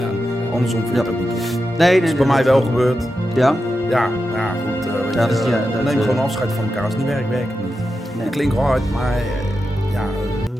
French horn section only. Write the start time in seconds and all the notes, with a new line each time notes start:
Already playing: G4
0.53 F4
1.85 D4
2.51 D4
3.18 F4
4.49 C4
5.47 A#3
5.81 A3
8.44 A#3 D4
9.76 A3 D4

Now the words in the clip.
Ja, En ja. Andersom vind je Ja. het ook niet tof. Nee, nee, Het is nee, bij mij wel gebeurd. Ja? Ja, ja goed. eh, weet Ja, je, dat is- ja, eh, dat, neem eh, gewoon afscheid van elkaar. Als het niet werkt, werkt het niet. Nee. Het klinkt hard, maar eh, ja, eh,